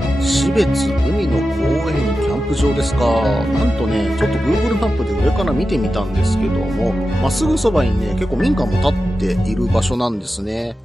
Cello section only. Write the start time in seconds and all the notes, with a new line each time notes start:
0.01 C#4
1.30 E4
1.95 A4
2.18 G#4
2.39 G#4
2.59 C#4
3.88 E4
4.53 A4
4.76 G#4
4.98 G#4
5.19 A3
6.47 C#4
7.12 B3
7.35 A3
7.56 G#3
7.77 F#3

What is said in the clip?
死別海の公園キャンプ場ですか。なんとね、ちょっと Google マップで上から見てみたんですけども、まあ、すぐそばにね、結構民家も建っている場所なんですね。